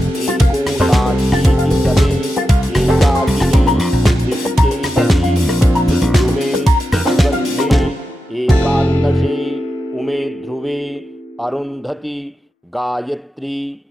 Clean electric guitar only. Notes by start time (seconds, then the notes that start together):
0.28 F4
0.40 F5
0.80 C5
0.93 C4
1.06 C5
1.32 F4
1.45 F4
1.58 F5
1.97 C4
2.36 F4
2.49 F5
2.89 C5
3.01 C4
3.15 C5
3.41 F4
3.54 A#4
3.67 A#5
4.05 F4
4.45 A#4
4.58 A#5
4.97 F5
5.09 F4
5.23 F5
5.49 A#4
5.61 A#4
5.75 A#5
6.14 F4
6.53 A#4
6.66 A#5
7.06 F5
7.19 F4
7.32 F5
7.58 A#4
7.71 F4
8.49 F4